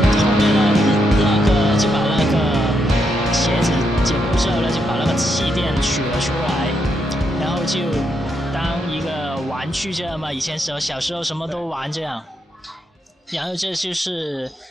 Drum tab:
CC |----------------|x---------------|----------------|----------------|
RD |x-x-x-x-x-x-x-x-|--x-x-x-x-x-x-x-|x-x-x-x-x-x-x-x-|x-x-x-x-x-x-x-x-|
SD |----o-------o---|--o-o----o--o---|--o-o----o--o---|--o-o----o--o---|
BD |o-----o-o-------|o-----o-o-------|o-----o-o-------|o-----o-o-------|

CC |----------------|
RD |x-x-x-x-x-x-x-x-|
SD |--o-o-------o---|
BD |o-----o-o-------|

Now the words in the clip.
后面呢那个就把那个鞋子解剖之后呢，就把那个气垫取了出来，然后就当一个玩具这样嘛。以前时候小时候什么都玩这样。然后这就是